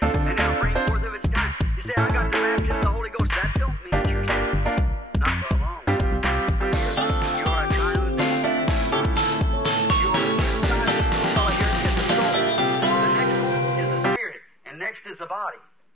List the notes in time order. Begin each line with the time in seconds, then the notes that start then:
0.02 D2 C4 D4 F4 A4
0.14 D3 C4 D4 F4 A4, kick
0.38 D2 C4 D4 F4 A4, clap
0.63 E1
0.75 C4 D4 F4 C5
0.88 A1, kick
1.24 A1, kick
1.36 C#2, clap
1.61 A1, kick
1.85 A2
1.97 A2 A3 C#4 E4 A4
2.09 A3 C#4 E4 A4, kick
2.22 A1
2.34 A3 C#4 E4 A4, clap
2.58 D2, kick
2.70 A3 C#4 E4 A4
2.83 G1, kick
3.19 G2, kick
3.31 clap
3.44 G1
3.56 kick
3.68 G1
3.92 G1 A#3 D4 F4 G4
4.04 G2 A#3 D4 F4 G4, kick
4.29 G1 A#3 D4 F4 G4, clap
4.53 G1
4.65 A#3 D4 F4 A#4
4.78 C2, kick
5.15 C2, kick
5.26 F2, clap
5.51 C2, kick
5.87 G2 G3 C4 F4 G4
6.00 G1 G3 C4 F4 G4, kick
6.12 C2
6.24 C2 G3 C4 F4 G4, clap
6.48 A1, kick
6.60 G3 C4 F4 G4
6.73 D3 A3 C4 D4 F4 A4, kick, snare, crash, riser
6.85 F4
6.97 A3 C4 D4 F4 A4
7.09 D5, kick
7.22 F4, snare
7.34 G5
7.46 G4, kick
7.58 G5
7.70 D3, kick, snare
7.83 F4
7.95 C4, kick
8.19 A3 C4 D4 F4, snare
8.31 G5
8.43 A3 C4 D4 E4 F4
8.68 A2 C#3 A3 C#4 E4 A4, kick, snare
8.80 A3
8.92 C#3 A3 C#4 E4 G4 A4
9.05 E4, kick
9.17 A3 A4, snare
9.29 A4
9.41 kick
9.53 C#5
9.65 A2 A4, snare
9.78 A3
9.90 C#3 C#5, kick, snare
10.14 A3 C#4 E4 G4 C#5, snare
10.26 A4
10.38 A3 C#4 E4 G4, kick, snare
10.63 A#2 D3 A#3 D4 F4 G4, kick, snare, closed hi-hat
10.75 F4
10.87 G3 A#3 D4 F4 G4 A4, snare, closed hi-hat
10.99 A#4, kick, closed hi-hat
11.12 F4, snare, closed hi-hat
11.24 G5, snare
11.36 G4, kick, snare, closed hi-hat
11.48 G5, snare
11.61 A#2, kick, snare, closed hi-hat
11.73 F4, snare
11.85 G3, kick, snare, closed hi-hat
11.97 snare
12.09 A#3 D4 F4 G4, snare, closed hi-hat
12.22 G5, snare
12.33 A#3 D4 E4 F4 G4, closed hi-hat
12.58 C3 G3 C4 F4 G4
12.70 F4
12.82 G3 C4 F4 G4
12.95 C5
13.07 F4
13.19 G5
13.44 G5
13.56 C3
13.68 F4
13.80 G3
14.04 G3 C4 F4 G4